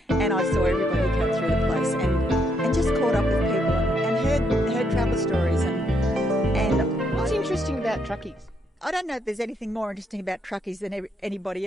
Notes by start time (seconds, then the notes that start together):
0.09 F1 C3 E3 A3 C4 E4 A4
0.38 E3 C5
0.52 E1
0.66 A3 D5
0.93 A1 C4
1.06 C5
1.21 E3 E5
1.48 F1 A3
1.76 C4 C5
2.03 C2 E3
2.29 F1 E3 C4 E4 A4
2.58 E3 C5
2.72 E1
2.86 A3 D5
3.13 A1 C4
3.41 E3 E5
3.68 F1 A3
3.96 C4 E5
4.23 E1 E3
4.50 A1 E3 G3 C4 E4 G4 A4
4.78 A3
4.92 G1
5.06 C4
5.33 E2 G4
5.61 A3
5.89 C2 C4
6.02 E4 A4
6.16 G4 C5
6.30 A4 D5
6.44 G1 A3
6.57 A4 E5
6.70 C2 D#3 A#3 C4 D#4 G4 A#4
6.99 A#3 C5
7.12 A#1
7.26 C4 D5
7.54 D#2 G4 D#5
7.81 A#3 D#5
7.95 C2
8.09 A#1 C4
8.22 A1
8.36 A#1 G4
8.64 C2 A#3
8.77 C2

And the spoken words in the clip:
and I saw everybody who came through the place, and and just caught up with people and, and heard heard traveller stories and and what's I interesting think, about truckies? I don't know if there's anything more interesting about truckies than anybody